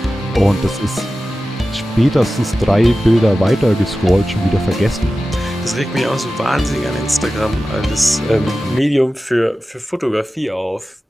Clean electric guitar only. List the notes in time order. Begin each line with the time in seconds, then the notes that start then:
Already playing: C5
0.36 A#4
0.67 C5
0.97 D#5
1.60 D5
2.86 C5
3.17 D5
3.47 E5
4.07 F5
4.71 D5
5.33 C5
5.97 C5
6.59 D5
7.84 D5
8.47 C5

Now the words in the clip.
Und das ist spätestens drei Bilder weiter gescrollt schon wieder vergessen. Das regt mich auch so wahnsinnig an Instagram als ähm, Medium für, für Fotografie auf.